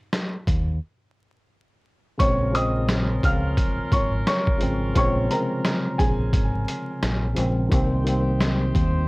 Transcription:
0.13 cross-stick, snare, closed hi-hat
0.47 D#2, kick, closed hi-hat
2.18 A#1 C#3 F3 G#3 C#4 F4 A#4 C#5 C#6, kick, closed hi-hat
2.22 C4
2.51 C#3 F3 G#3 D#6, closed hi-hat
2.56 C4 D#5
2.89 cross-stick, snare, closed hi-hat
3.23 C#2 F5 F6, kick, closed hi-hat
3.57 kick, closed hi-hat
3.79 muted fingered electric bass stroke
3.92 G#1 C#5 C#6, kick, closed hi-hat
4.27 C#5 C#6, cross-stick, snare, closed hi-hat
4.47 kick
4.58 G#1 C#3 F3 G#3, closed hi-hat
4.63 C4
4.94 A#1 C#3 F3 G#3 C#5 C#6, kick, closed hi-hat
4.99 C4
5.27 C3 F3 G#3 A#5, closed hi-hat
5.31 C#3 C4 A#4
5.64 cross-stick, snare, closed hi-hat
5.98 A#1 G#4 G#5, kick, closed hi-hat
6.33 G#1, kick, closed hi-hat
6.68 closed hi-hat
7.03 A#1, cross-stick, snare, closed hi-hat
7.34 A#1 C#3 F3 G#3, closed hi-hat
7.39 C4
7.69 C2 D#3 G3 A#3 D#4 G4 C5, kick, closed hi-hat
7.74 C4
8.04 D#3 G3 A#3, closed hi-hat
8.08 C4
8.40 cross-stick, snare, closed hi-hat
8.75 D#2, kick, closed hi-hat

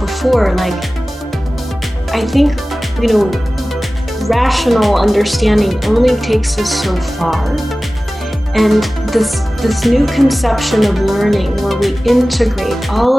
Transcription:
Already playing: D2 D4 F4 A4 C5 F5 G6
0.08 G4, open hi-hat, high bongo
0.21 D4, closed hi-hat, high conga
0.33 D4, kick, closed hi-hat
0.46 D4, closed hi-hat
0.58 E4, open hi-hat, high bongo
0.71 D4 F4 A4 C5 F5, closed hi-hat, low conga
0.83 D4, kick, clap, closed hi-hat
0.96 E4, closed hi-hat, high conga
1.08 D4, open hi-hat, high bongo
1.21 D4, closed hi-hat
1.33 D2 D4 E4 G4 B4 E5, kick, closed hi-hat
1.46 B3, closed hi-hat
1.58 B3, open hi-hat, high bongo, high conga
1.71 G4, kick, closed hi-hat
1.83 B3, kick, clap, closed hi-hat
1.96 B3
2.08 E4, open hi-hat, high bongo
2.21 B3, closed hi-hat, high conga
2.33 B3, kick, closed hi-hat
2.46 B3, closed hi-hat
2.58 D4, open hi-hat, high bongo
2.71 B3 D4 E4 G4 B4 E5, clap, closed hi-hat
2.83 B3, kick, clap, closed hi-hat
2.96 D4, closed hi-hat, high conga
3.08 B3, open hi-hat, high bongo
3.21 B3, closed hi-hat, low conga
3.33 D2 C4 E4 G4 B4 E5, kick, closed hi-hat
3.46 C4, closed hi-hat
3.58 C4, open hi-hat, high bongo, high conga
3.71 B4, closed hi-hat
3.83 C4, kick, clap, closed hi-hat
3.96 C4, clap
4.08 A4, open hi-hat, high bongo
4.21 C4, closed hi-hat, high conga
4.33 C4, kick, closed hi-hat
4.46 C4, closed hi-hat
4.58 E4, open hi-hat, high bongo
4.71 C4 E4 G4 B4 E5, closed hi-hat, low conga
4.83 C4, kick, clap, closed hi-hat
4.96 E4, closed hi-hat, high conga
5.08 C4, open hi-hat, high bongo
5.21 C4, closed hi-hat
5.33 D2 D4 F4 G4 B4 F5, kick, closed hi-hat
5.46 D4, closed hi-hat
5.58 D4, open hi-hat, high bongo, high conga
5.71 B4, kick, closed hi-hat
5.83 D4, kick, clap, closed hi-hat
5.96 D4, closed hi-hat
6.08 A4, open hi-hat, high bongo
6.21 D4, closed hi-hat, high conga
6.33 D4, kick, closed hi-hat
6.46 D4, closed hi-hat
6.58 F4, open hi-hat, high bongo
6.71 D4 F4 G4 B4 F5, clap, closed hi-hat
6.83 D4, kick, clap, closed hi-hat
6.96 E4, closed hi-hat, high conga
7.08 D4, open hi-hat, high bongo
7.21 D4, closed hi-hat, low conga
7.33 D2 D4 F4 A4 C5 F5, kick, closed hi-hat
7.46 D4, closed hi-hat
7.58 D4, open hi-hat, high bongo, high conga
7.71 A4, closed hi-hat
7.83 D4, kick, clap, closed hi-hat
7.96 D4, clap
8.08 G4, cross-stick, open hi-hat, high bongo
8.21 D4, closed hi-hat, high conga
8.33 D4, kick, closed hi-hat
8.46 D4, closed hi-hat
8.58 E4, open hi-hat, high bongo
8.71 D4 F4 A4 C5 F5, closed hi-hat, low conga
8.83 D4, kick, clap, closed hi-hat
8.96 E4, closed hi-hat, high conga
9.08 D4, cross-stick, open hi-hat, high bongo
9.21 D4, closed hi-hat
9.33 D2 D4 E4 G4 B4 E5, kick, closed hi-hat
9.46 B3, closed hi-hat
9.58 B3, open hi-hat, high bongo, high conga
9.71 G4, kick, closed hi-hat
9.83 B3, kick, clap, closed hi-hat
9.96 B3
10.08 E4, open hi-hat, high bongo
10.21 B3, closed hi-hat, high conga
10.33 B3, kick, closed hi-hat
10.46 B3, closed hi-hat
10.58 D4, open hi-hat, high bongo
10.71 B3 D4 E4 G4 B4 E5, clap, closed hi-hat
10.83 B3, kick, clap, closed hi-hat
10.96 D4, closed hi-hat, high conga
11.08 B3, cross-stick, open hi-hat, high bongo
11.21 B3, closed hi-hat, low conga
11.33 D2 C4 E4 G4 B4 C5 E5, kick, closed hi-hat
11.46 C4, closed hi-hat
11.58 C4, open hi-hat, high bongo, high conga
11.71 C5, closed hi-hat
11.83 C4, kick, clap, closed hi-hat
11.96 C4, clap
12.08 B4, cross-stick, open hi-hat, high bongo
12.21 C4, closed hi-hat, high conga
12.33 C4, kick, closed hi-hat
12.46 C4, closed hi-hat
12.58 G4, open hi-hat, high bongo
12.71 C4 E4 G4 B4 E5, closed hi-hat, low conga
12.83 C4, kick, clap, closed hi-hat
12.96 G4, closed hi-hat, high conga

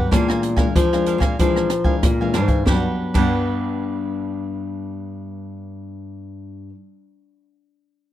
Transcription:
0.11 A#2 E3 G#3 D4 A#4 F5 G#5, kick, cross-stick, closed hi-hat
0.28 A#4 F5 G#5, cross-stick, closed hi-hat
0.43 muted cavaquinho stroke, closed hi-hat
0.56 E3 G#3 D4 A#4 F5 G#5, kick, cross-stick, closed hi-hat
0.76 F2 F3 D4 A#4 F5 G#5, kick, closed hi-hat
0.93 G#3 D4 A#4 F5 G#5, cross-stick, closed hi-hat
1.06 D4 A#4 F5 G#5, closed hi-hat
1.18 A#2 A#4 F5 G#5, kick, cross-stick, closed hi-hat
1.39 A#2 E3 F3 G#3 D4 A#4 F5 G#5, kick, closed hi-hat
1.56 cross-stick
1.70 muted cavaquinho stroke, cross-stick, closed hi-hat
1.84 E3 G#3 D4 A#4 F5 G#5, kick
2.03 F2 A#2, kick, cross-stick, closed hi-hat
2.21 E3 G#3 D4 A#4 F5 G#5
2.34 G#2 D4 A#4 F5 G#5, cross-stick, closed hi-hat
2.48 A#4 F5 G#5, kick, closed hi-hat
2.66 G2 F#3 D4 G4 B4 F#5, kick, snare
2.70 B3 D4
3.13 G2 D4 G4 B4, kick, crash
3.17 B3 D4 F#5

